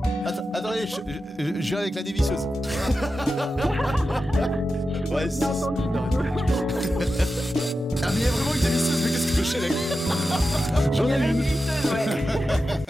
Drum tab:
CC |x-----|------|------|------|
HH |------|xxxxxx|xxxxxx|xxxxxx|
SD |------|---o--|---o--|---o--|
BD |o-----|o-o--o|o----o|o-o--o|

CC |------|------|
HH |xxxxxx|xxxxxx|
SD |---o--|---o--|
BD |o-o--o|o-o--o|